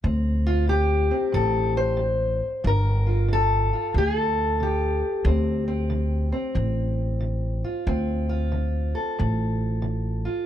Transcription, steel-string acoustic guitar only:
0.04 D2 C4
0.47 F4
0.67 D3 G4
1.11 C4
1.32 A2 A4
1.77 C5
1.97 D3
2.64 G2 A#4
3.07 F4
3.28 D3
3.33 A4
3.73 F4
3.96 D3 G#4
4.18 A4
4.60 D3 G4
5.26 D2 C4
5.68 C4
5.90 D3
6.32 C4
6.55 A2
7.20 D3
7.64 F4
7.87 D2 C4
8.29 F4
8.52 D3
8.95 A4
9.19 A2
9.82 D3
10.25 F4

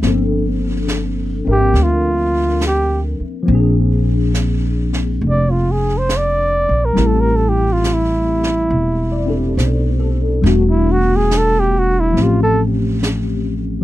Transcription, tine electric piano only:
0.02 F3 A#3 C4
0.06 D4 A4
1.44 C4 D4 A#4 E5
3.43 F3 A#3
3.48 C4 D4
3.54 G#4
6.93 G3 A3 C4
6.97 E4 G4
9.12 D5
9.26 C4 D4 G4 A4
9.57 C5
10.00 A4
10.42 G3 A3 B3 D4
10.46 F#4
12.12 F3 A3
12.17 C4 C#4
12.22 G4

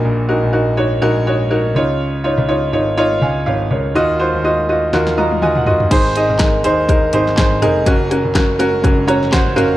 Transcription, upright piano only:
Already playing: A#2 D#4 F#4 A#4
0.29 D#4 F#4 A#4
0.53 D#4 F#4 A#4
0.77 D#4 F#4 C#5
1.02 D#4 F#4 A#4
1.27 D#4 F#4 C#5
1.51 D#4 F#4 A#4
1.76 C#3 D#4 F4 C#5
2.24 D#4 F4 C#5
2.49 D#4 F4 C#5
2.73 D#4 F4 C#5
2.97 D#4 F4 C#5
3.22 F5 G#5
3.46 C#5 F5
3.71 A#4 C#5
3.95 D#3 F4 F#4 D#5
4.19 F4 F#4 C5
4.44 F4 F#4 D#5
4.69 F4 F#4 D#5
4.93 F4 F#4 A#4
5.18 F4 F#4 D#5 A#5
5.42 F4 F#4 D#5 G#5
5.56 F#5
5.66 F4 F#4 D#5
5.91 G#2 D#4 G#4 C5
6.16 D#4 G#4 D#5
6.40 D#4 G#4 A#4
6.64 D#4 G#4 C5
6.89 D#4 G#4 A#4
7.13 D#4 G#4 C5
7.38 D#4 G#4 C5
7.62 D#4 G#4 A#4
7.87 C#4 F#4 A#4
8.11 C#4 F#4 A#4
8.36 C#4 F#4 A#4
8.59 C#4 F#4 A#4
8.83 C#4 F#4 A#4
9.07 C#4 F#4 C#5 A#5
9.32 C#4 F#4 C5 F#5
9.56 C#4 F#4 A#4 F5

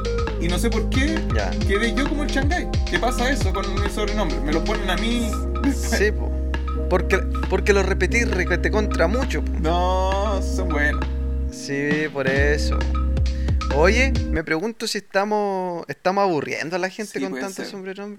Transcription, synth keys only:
Already playing: G#3 G4 C5
0.93 G#3 G4 C5
1.04 G#3 G4
1.12 C5
1.57 G#3
1.61 F4 D#5
3.17 G#3 F4
3.21 D#5
3.36 G#3
3.40 F4
3.44 D#5
4.50 G#3 F4 D#5
4.62 G#3 F4
4.70 D#5
5.16 C4 A#4
5.23 D#5
6.75 C4 A#4 D#5
6.95 C4 A#4
7.03 D#5
8.09 C4 A#4 D#5
8.20 C4 A#4
8.29 D#5
8.75 C4 A#4
8.82 D#5
10.32 C4 A#4 D#5
10.53 C4
10.57 A#4
10.61 D#5
12.32 A#3
12.36 D#4
12.40 C5
13.91 A#3 D#4 C5
14.11 A#3 D#4
14.19 C5

